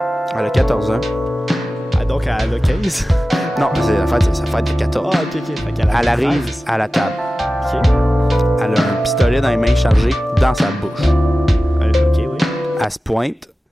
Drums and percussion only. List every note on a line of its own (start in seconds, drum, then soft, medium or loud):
0.57 kick medium
0.57 closed hi-hat medium
1.02 closed hi-hat medium
1.48 snare medium
1.48 closed hi-hat medium
1.92 kick medium
1.92 closed hi-hat medium
2.39 closed hi-hat medium
2.64 kick medium
2.64 snare soft
2.83 closed hi-hat medium
3.10 kick medium
3.10 closed hi-hat soft
3.30 snare medium
3.30 closed hi-hat medium
3.75 closed hi-hat medium
4.21 kick loud
4.21 closed hi-hat medium
4.46 closed hi-hat soft
4.66 closed hi-hat medium
5.12 snare loud
5.12 closed hi-hat medium
5.56 closed hi-hat medium
5.83 kick medium
6.03 closed hi-hat medium
6.30 snare soft
6.47 closed hi-hat medium
6.94 snare medium
6.94 closed hi-hat medium
7.39 closed hi-hat medium
7.84 kick loud
7.84 closed hi-hat medium
8.30 closed hi-hat medium
8.76 snare loud
8.76 closed hi-hat medium
9.20 kick medium
9.20 closed hi-hat medium
9.67 closed hi-hat medium
9.91 kick medium
9.91 snare soft
10.11 closed hi-hat medium
10.37 kick medium
10.37 closed hi-hat soft
10.58 snare loud
10.58 closed hi-hat medium
11.03 closed hi-hat medium
11.48 kick loud
11.48 closed hi-hat medium
11.94 closed hi-hat medium
12.40 snare loud
12.40 closed hi-hat medium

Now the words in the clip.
elle a 14 ans. Ah, donc elle a 15. Non, c'est la fête, sa fête de 14. ah, ok, ok. Fait qu'elle a elle arrive 13. à la table. Ok. Elle a un pistolet dans les mains chargé dans sa bouche. Euh, ok, oui. Elle se pointe,